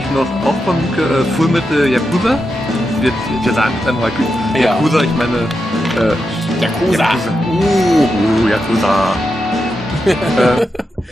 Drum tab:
CC |----------------|----------------|----------------|----------------|
HH |o-o-o-o---------|o-o-o-o-o-o-o-o-|o-o-o-o-o-o-o-o-|o-o-o-o-o-o-o-o-|
SD |----o---o---o-o-|----o-------o---|----o-------o---|----o-------o---|
T1 |----------------|----------------|----------------|----------------|
T2 |----------------|----------------|----------------|----------------|
FT |----------------|----------------|----------------|----------------|
BD |o------oo-------|o------oo------o|o------oo------o|o------oo------o|

CC |----------------|x-x-x-x-x-x-x-x-|x-x-x-x-x-x-x-x-|
HH |o-o-o-o---------|----------------|----------------|
SD |----o---o-------|----o-------o---|----o-------o---|
T1 |----------o-----|----------------|----------------|
T2 |------------o---|----------------|----------------|
FT |--------------o-|----------------|----------------|
BD |o------oo-------|o-------o-o---o-|o-------o-o---o-|